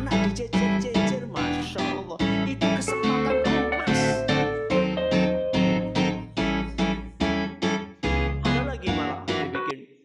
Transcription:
0.00 0.37 A1 medium
0.11 0.23 E3 medium
0.11 0.23 G3 medium
0.11 0.23 C#4 medium
0.11 0.23 E4 medium
0.11 0.23 A4 medium
0.53 0.89 G1 medium
0.53 0.75 E3 medium
0.53 0.75 G3 medium
0.53 0.76 C#4 medium
0.53 0.76 E4 medium
0.53 0.76 A4 medium
0.94 1.30 F#1 medium
0.94 1.06 E3 medium
0.94 1.06 G3 medium
0.94 1.07 C#4 medium
0.94 1.07 E4 medium
0.94 1.07 A4 medium
1.36 2.03 E1 medium
1.36 1.58 E3 medium
1.36 1.59 B3 medium
1.36 1.59 D4 medium
1.36 1.59 G4 medium
1.78 1.90 E3 medium
1.78 1.90 B3 medium
1.78 1.90 D4 medium
1.78 1.90 G4 medium
2.19 2.87 A1 medium
2.19 2.42 E3 medium
2.19 2.42 G3 medium
2.19 2.42 C#4 medium
2.19 2.42 E4 medium
2.19 2.42 A4 medium
2.61 2.73 E3 medium
2.61 2.73 G3 medium
2.61 2.73 C#4 medium
2.61 2.74 E4 medium
2.61 2.74 A4 medium
2.88 3.28 F#4 medium
2.88 3.27 A4 medium
3.03 3.70 D2 medium
3.03 3.25 D3 medium
3.03 3.26 A3 medium
3.03 3.26 C4 medium
3.03 3.26 F#4 medium
3.03 3.26 A4 medium
3.30 3.44 A4 medium
3.30 3.44 C5 medium
3.44 3.57 D3 medium
3.44 3.57 A3 medium
3.44 3.57 C4 medium
3.44 3.57 F#4 medium
3.44 3.70 A4 medium
3.44 3.57 A4 medium
3.44 3.71 D5 loud
3.72 3.86 D5 medium
3.72 3.87 F#5 medium
3.86 4.54 A1 medium
3.86 4.09 D3 medium
3.86 4.09 A3 medium
3.86 4.09 C4 medium
3.86 4.09 F#4 medium
3.86 4.09 A4 medium
3.86 4.26 C5 medium
3.86 4.29 E5 loud
4.28 4.40 D3 medium
4.28 4.40 A3 medium
4.28 4.40 C4 medium
4.28 4.40 F#4 medium
4.28 4.41 A4 medium
4.28 4.68 A4 medium
4.28 4.71 D5 medium
4.70 5.37 D#2 medium
4.70 4.92 D#3 medium
4.70 4.92 F#3 medium
4.70 4.92 C4 medium
4.70 4.93 D#4 medium
4.70 4.93 A4 medium
4.70 4.78 A4 medium
4.70 4.78 C5 medium
4.97 6.18 C5 medium
4.97 6.18 D#5 medium
5.11 5.23 D#3 medium
5.11 5.23 F#3 medium
5.11 5.24 C4 medium
5.11 5.24 D#4 medium
5.11 5.24 A4 medium
5.53 6.20 A1 medium
5.53 5.76 D#3 medium
5.53 5.76 F#3 medium
5.53 5.76 C4 medium
5.53 5.76 D#4 medium
5.53 5.76 A4 medium
5.95 6.07 D#3 medium
5.95 6.07 F#3 medium
5.95 6.07 C4 medium
5.95 6.07 D#4 medium
5.95 6.07 A4 medium
6.37 7.04 A1 medium
6.37 6.59 E3 medium
6.37 6.59 G3 medium
6.37 6.59 C#4 medium
6.37 6.59 E4 medium
6.37 6.59 A4 medium
6.78 6.90 E3 medium
6.78 6.90 G3 medium
6.78 6.90 C#4 medium
6.78 6.91 E4 medium
6.78 6.91 A4 medium
7.20 7.87 E2 medium
7.20 7.42 E3 medium
7.20 7.43 G3 medium
7.20 7.43 C#4 medium
7.20 7.43 E4 medium
7.20 7.43 A4 medium
7.62 7.74 E3 medium
7.62 7.74 G3 medium
7.62 7.74 C#4 medium
7.62 7.74 E4 medium
7.62 7.74 A4 medium
8.03 8.70 C#2 medium
8.03 8.25 C#3 soft
8.03 8.26 E3 medium
8.03 8.26 B3 medium
8.03 8.26 C#4 medium
8.03 8.26 G#4 medium
8.45 8.57 C#3 medium
8.45 8.57 E3 medium
8.45 8.57 B3 medium
8.45 8.57 C#4 medium
8.45 8.57 G#4 medium
8.86 9.53 F#2 medium
8.86 9.09 E3 medium
8.86 9.09 A#3 medium
8.86 9.09 D4 medium
8.86 9.09 F#4 medium
9.28 9.40 E3 medium
9.28 9.40 A#3 medium
9.28 9.40 D4 medium
9.28 9.40 F#4 medium
9.55 9.71 F#4 medium
9.55 9.71 B4 medium

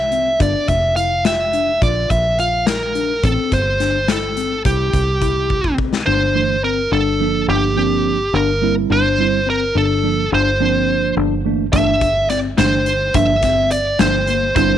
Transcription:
0.00 0.36 C2 medium
0.00 0.41 E5 medium
0.12 0.28 C4 medium
0.12 closed hi-hat medium
0.40 0.54 G1 medium
0.40 0.73 D4 medium
0.40 0.69 D5 medium
0.40 kick medium
0.40 closed hi-hat medium
0.68 1.78 F1 medium
0.68 0.96 E5 medium
0.68 kick medium
0.68 closed hi-hat medium
0.96 1.13 E4 medium
0.96 1.25 F5 medium
0.96 closed hi-hat medium
1.25 1.42 F4 medium
1.25 1.83 E5 medium
1.25 snare loud
1.25 closed hi-hat medium
1.53 1.70 D4 medium
1.53 closed hi-hat medium
1.82 2.09 A#1 medium
1.82 2.15 F4 medium
1.82 2.11 D5 medium
1.82 kick loud
1.82 closed hi-hat medium
2.10 3.20 A#1 medium
2.10 2.39 E5 medium
2.10 kick medium
2.10 closed hi-hat medium
2.39 2.72 F4 medium
2.39 2.68 F5 medium
2.39 closed hi-hat medium
2.66 3.25 A#4 medium
2.66 snare loud
2.66 closed hi-hat medium
2.95 3.12 D4 medium
2.95 closed hi-hat medium
3.23 3.37 A1 medium
3.23 3.57 C4 medium
3.23 3.53 A4 medium
3.23 kick loud
3.23 closed hi-hat medium
3.52 4.61 G1 medium
3.52 4.11 C5 medium
3.52 kick medium
3.52 closed hi-hat medium
3.80 3.97 D4 medium
3.80 snare soft
3.80 closed hi-hat medium
4.08 4.25 E4 medium
4.08 4.61 A4 medium
4.08 snare loud
4.08 closed hi-hat medium
4.37 4.54 C4 medium
4.37 closed hi-hat medium
4.65 4.92 C2 medium
4.65 4.99 E4 medium
4.65 5.75 G4 medium
4.65 kick medium
4.65 closed hi-hat medium
4.93 6.03 C2 medium
4.93 kick medium
4.93 closed hi-hat medium
5.22 5.55 E4 medium
5.22 kick medium
5.22 closed hi-hat medium
5.50 kick medium
5.64 kick medium
5.78 5.95 C4 medium
5.78 kick medium
5.93 snare medium
6.06 6.88 G1 medium
6.06 6.40 D4 medium
6.06 6.64 C5 medium
6.35 6.55 E3 medium
6.35 6.55 A3 medium
6.35 6.56 D4 medium
6.64 6.80 C4 medium
6.64 6.92 A#4 medium
6.92 7.45 G1 medium
6.92 7.25 D4 medium
6.92 7.45 A4 medium
7.20 7.75 F3 medium
7.20 7.76 A#3 medium
7.20 7.77 D4 medium
7.48 8.29 G1 medium
7.48 7.65 D4 medium
7.48 8.37 G4 medium
7.76 8.16 F3 medium
7.76 8.17 A#3 medium
7.76 8.10 C4 medium
7.76 8.17 D4 medium
8.33 8.87 G1 medium
8.33 8.50 D4 medium
8.33 8.74 A#4 medium
8.62 9.01 G3 medium
8.62 8.78 A#3 medium
8.62 9.02 C4 soft
8.62 9.02 E4 medium
8.90 9.71 G1 medium
8.90 9.23 D4 medium
8.90 9.49 C5 medium
9.18 9.38 G3 medium
9.18 9.39 C4 soft
9.18 9.39 E4 medium
9.47 9.63 C4 medium
9.47 9.77 A#4 medium
9.75 10.28 G1 medium
9.75 10.08 D4 medium
9.75 10.29 A4 medium
10.03 10.23 F3 medium
10.03 10.24 A#3 medium
10.03 10.24 D4 medium
10.32 11.13 G1 medium
10.32 10.49 D4 medium
10.32 11.14 C5 medium
10.60 11.39 F3 medium
10.60 11.40 A#3 medium
10.60 10.93 C4 medium
10.60 11.40 D4 medium
11.17 11.70 G1 medium
11.17 11.33 D4 medium
11.45 11.65 E3 medium
11.45 11.65 A3 medium
11.45 11.62 A#3 medium
11.45 11.65 D4 medium
11.73 12.54 G1 medium
11.73 11.93 E3 medium
11.73 11.93 A3 medium
11.73 12.06 D4 medium
11.73 11.94 D4 medium
11.73 12.29 E5 medium
11.73 kick loud
11.73 closed hi-hat medium
12.01 kick medium
12.01 closed hi-hat medium
12.30 12.46 C4 medium
12.30 12.38 D5 medium
12.30 snare soft
12.30 closed hi-hat medium
12.58 13.12 G1 medium
12.58 12.78 E3 medium
12.58 12.78 A3 soft
12.58 12.91 D4 medium
12.58 12.79 D4 medium
12.58 13.16 C5 medium
12.58 snare loud
12.58 closed hi-hat medium
12.86 closed hi-hat medium
13.14 13.95 G1 medium
13.14 13.34 F3 medium
13.14 13.35 A#3 medium
13.14 13.31 D4 medium
13.14 13.35 D4 medium
13.14 13.71 E5 medium
13.14 kick loud
13.14 closed hi-hat medium
13.43 13.76 C4 medium
13.43 kick medium
13.43 snare soft
13.43 closed hi-hat medium
13.71 14.01 D5 medium
13.71 closed hi-hat medium
13.99 14.53 G1 medium
13.99 14.19 F3 medium
13.99 14.20 A#3 medium
13.99 14.16 D4 medium
13.99 14.20 D4 medium
13.99 14.55 C5 medium
13.99 snare loud
13.99 closed hi-hat medium
14.27 14.45 A#3 medium
14.27 closed hi-hat medium
14.55 14.77 G1 medium
14.55 14.77 G3 medium
14.55 14.77 C4 medium
14.55 14.77 D4 medium
14.55 14.77 E4 medium
14.55 14.77 C5 medium
14.55 kick loud
14.55 closed hi-hat medium

